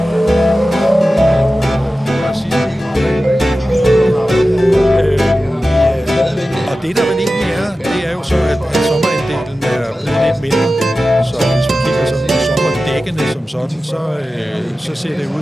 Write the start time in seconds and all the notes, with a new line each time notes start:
Already playing: B4
0.12 A4
0.27 D2 G3 B3 E4 G4 B4
0.57 C5
0.72 G3 B3 E4 G4
0.81 C#5
0.87 D5
1.01 B3 E4 G4
1.16 C2 C3 G3 B3 E4 G4 E5
1.62 C3 G3 B3 E4 G4
2.06 G1 C3 G3 B3 E4 G4
2.51 C3 G3 B3 E4 G4
2.79 B3 E4 G4
2.94 D2 D3 A3 C4 F#4 A4
3.24 C5
3.39 C2 D3 A3 C4 F#4 A4
3.69 B4
3.84 B1 D3 A3 C4 F#4 A4
4.28 A1 D3 A3 C4 F#4 A4
4.58 C4 F#4 G4 A4
4.72 G1 G3 B3 E4 G4
5.18 G3 B3 E4 G4
5.62 D2 G3 B3 E4 G4
6.08 G3 B3 E4 G4
6.37 B3 E4 G4
6.50 G1 D3 F#3 B3 D4 G4
6.96 D3 F#3 B3 D4 G4 A#4
7.24 B3 D4 G4 B4
7.40 D2 D3 F#3 B3 D4 G4
7.84 D3 F#3 B3 D4 G4
8.28 D2 D3 F#3 A3 D4 F#4 A4
8.73 D3 F#3 A3 D4 F#4 A4 A#4
9.03 A3 D4 F#4 C5
9.17 A1 D3 F#3 A3 D4 F#4 A4
9.61 D3 F#3 A3 D4 F#4 A4
10.06 A1 E3 G3 C4 E4 A4
10.50 A1 E3 G3 C4 E4 A4 A#4
10.78 C4 E4 A4 C5
10.95 B1 E3 G3 C4 E4 A4
11.39 C2 E3 G3 C4 E4 A4 D5
11.69 C5
11.84 D2 D3 A3 C4 F#4 A4
12.29 D3 A3 C4 F#4 A4 D5
12.57 F#4 A4 C5
12.61 C4
12.73 A1 D3 A3 C4 F#4 A4
13.18 D3 A3 C4 F#4 A4